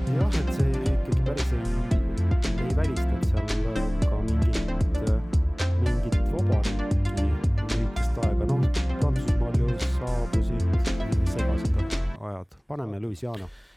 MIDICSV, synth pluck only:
0, 0, Header, 1, 2, 480
1, 0, Start_track
1, 0, Tempo, 526316
1, 1745, Time_signature, 4, 2, 24, 8
1, 11091, End_track
2, 0, Start_track
2, 0, Title_t, "Synth pluck"
2, 0, Program_c, 0, 84
2, 190, Note_on_c, 0, 74, 75
2, 198, Note_on_c, 0, 62, 59
2, 282, Note_off_c, 0, 74, 0
2, 286, Note_off_c, 0, 62, 0
2, 432, Note_on_c, 0, 72, 82
2, 439, Note_on_c, 0, 60, 65
2, 522, Note_off_c, 0, 72, 0
2, 527, Note_off_c, 0, 60, 0
2, 672, Note_on_c, 0, 74, 74
2, 679, Note_on_c, 0, 62, 59
2, 762, Note_off_c, 0, 74, 0
2, 767, Note_off_c, 0, 62, 0
2, 784, Note_on_c, 0, 74, 86
2, 792, Note_on_c, 0, 62, 67
2, 887, Note_off_c, 0, 74, 0
2, 891, Note_off_c, 0, 62, 0
2, 1151, Note_on_c, 0, 72, 81
2, 1158, Note_on_c, 0, 60, 64
2, 1242, Note_off_c, 0, 72, 0
2, 1246, Note_off_c, 0, 60, 0
2, 1742, Note_on_c, 0, 76, 95
2, 1750, Note_on_c, 0, 64, 72
2, 1936, Note_off_c, 0, 76, 0
2, 1941, Note_off_c, 0, 64, 0
2, 2111, Note_on_c, 0, 77, 78
2, 2119, Note_on_c, 0, 65, 60
2, 2202, Note_off_c, 0, 77, 0
2, 2206, Note_off_c, 0, 65, 0
2, 2351, Note_on_c, 0, 77, 78
2, 2359, Note_on_c, 0, 65, 63
2, 2442, Note_off_c, 0, 77, 0
2, 2447, Note_off_c, 0, 65, 0
2, 2591, Note_on_c, 0, 76, 77
2, 2599, Note_on_c, 0, 64, 61
2, 2682, Note_off_c, 0, 76, 0
2, 2687, Note_off_c, 0, 64, 0
2, 2704, Note_on_c, 0, 77, 90
2, 2711, Note_on_c, 0, 65, 67
2, 2807, Note_off_c, 0, 77, 0
2, 2811, Note_off_c, 0, 65, 0
2, 3071, Note_on_c, 0, 76, 80
2, 3078, Note_on_c, 0, 64, 64
2, 3162, Note_off_c, 0, 76, 0
2, 3166, Note_off_c, 0, 64, 0
2, 3424, Note_on_c, 0, 72, 87
2, 3432, Note_on_c, 0, 60, 72
2, 3527, Note_off_c, 0, 72, 0
2, 3531, Note_off_c, 0, 60, 0
2, 3664, Note_on_c, 0, 74, 96
2, 3672, Note_on_c, 0, 62, 71
2, 3857, Note_off_c, 0, 74, 0
2, 3862, Note_off_c, 0, 62, 0
2, 4031, Note_on_c, 0, 76, 78
2, 4038, Note_on_c, 0, 64, 59
2, 4122, Note_off_c, 0, 76, 0
2, 4126, Note_off_c, 0, 64, 0
2, 4271, Note_on_c, 0, 72, 84
2, 4279, Note_on_c, 0, 60, 64
2, 4362, Note_off_c, 0, 72, 0
2, 4367, Note_off_c, 0, 60, 0
2, 4510, Note_on_c, 0, 74, 78
2, 4517, Note_on_c, 0, 62, 65
2, 4842, Note_off_c, 0, 74, 0
2, 4846, Note_off_c, 0, 62, 0
2, 5104, Note_on_c, 0, 72, 87
2, 5111, Note_on_c, 0, 60, 70
2, 5206, Note_off_c, 0, 72, 0
2, 5210, Note_off_c, 0, 60, 0
2, 5344, Note_on_c, 0, 74, 85
2, 5352, Note_on_c, 0, 62, 68
2, 5447, Note_off_c, 0, 74, 0
2, 5451, Note_off_c, 0, 62, 0
2, 5585, Note_on_c, 0, 77, 108
2, 5592, Note_on_c, 0, 65, 80
2, 5778, Note_off_c, 0, 77, 0
2, 5782, Note_off_c, 0, 65, 0
2, 5951, Note_on_c, 0, 79, 74
2, 5959, Note_on_c, 0, 67, 58
2, 6042, Note_off_c, 0, 79, 0
2, 6047, Note_off_c, 0, 67, 0
2, 6191, Note_on_c, 0, 74, 78
2, 6197, Note_on_c, 0, 62, 61
2, 6282, Note_off_c, 0, 74, 0
2, 6286, Note_off_c, 0, 62, 0
2, 6431, Note_on_c, 0, 77, 88
2, 6439, Note_on_c, 0, 65, 67
2, 6522, Note_off_c, 0, 77, 0
2, 6527, Note_off_c, 0, 65, 0
2, 6544, Note_on_c, 0, 74, 82
2, 6551, Note_on_c, 0, 62, 62
2, 6646, Note_off_c, 0, 74, 0
2, 6650, Note_off_c, 0, 62, 0
2, 6910, Note_on_c, 0, 74, 80
2, 6918, Note_on_c, 0, 62, 64
2, 7001, Note_off_c, 0, 74, 0
2, 7006, Note_off_c, 0, 62, 0
2, 7262, Note_on_c, 0, 77, 85
2, 7269, Note_on_c, 0, 65, 65
2, 7365, Note_off_c, 0, 77, 0
2, 7370, Note_off_c, 0, 65, 0
2, 7503, Note_on_c, 0, 77, 105
2, 7511, Note_on_c, 0, 65, 82
2, 7697, Note_off_c, 0, 77, 0
2, 7701, Note_off_c, 0, 65, 0
2, 7872, Note_on_c, 0, 74, 81
2, 7878, Note_on_c, 0, 62, 59
2, 7962, Note_off_c, 0, 74, 0
2, 7966, Note_off_c, 0, 62, 0
2, 8111, Note_on_c, 0, 72, 80
2, 8118, Note_on_c, 0, 60, 63
2, 8202, Note_off_c, 0, 72, 0
2, 8206, Note_off_c, 0, 60, 0
2, 8351, Note_on_c, 0, 74, 74
2, 8358, Note_on_c, 0, 62, 58
2, 8442, Note_off_c, 0, 74, 0
2, 8446, Note_off_c, 0, 62, 0
2, 8464, Note_on_c, 0, 74, 87
2, 8471, Note_on_c, 0, 62, 68
2, 8567, Note_off_c, 0, 74, 0
2, 8570, Note_off_c, 0, 62, 0
2, 8832, Note_on_c, 0, 72, 78
2, 8838, Note_on_c, 0, 60, 63
2, 8922, Note_off_c, 0, 72, 0
2, 8926, Note_off_c, 0, 60, 0
2, 9423, Note_on_c, 0, 76, 94
2, 9430, Note_on_c, 0, 64, 69
2, 9617, Note_off_c, 0, 76, 0
2, 9621, Note_off_c, 0, 64, 0
2, 9792, Note_on_c, 0, 77, 73
2, 9798, Note_on_c, 0, 65, 60
2, 9883, Note_off_c, 0, 77, 0
2, 9886, Note_off_c, 0, 65, 0
2, 10031, Note_on_c, 0, 76, 79
2, 10039, Note_on_c, 0, 64, 64
2, 10122, Note_off_c, 0, 76, 0
2, 10127, Note_off_c, 0, 64, 0
2, 10271, Note_on_c, 0, 74, 76
2, 10278, Note_on_c, 0, 62, 61
2, 10362, Note_off_c, 0, 74, 0
2, 10366, Note_off_c, 0, 62, 0
2, 10384, Note_on_c, 0, 72, 91
2, 10391, Note_on_c, 0, 60, 70
2, 10487, Note_off_c, 0, 72, 0
2, 10490, Note_off_c, 0, 60, 0
2, 10751, Note_on_c, 0, 76, 84
2, 10758, Note_on_c, 0, 64, 66
2, 10842, Note_off_c, 0, 76, 0
2, 10846, Note_off_c, 0, 64, 0
2, 11091, End_track
0, 0, End_of_file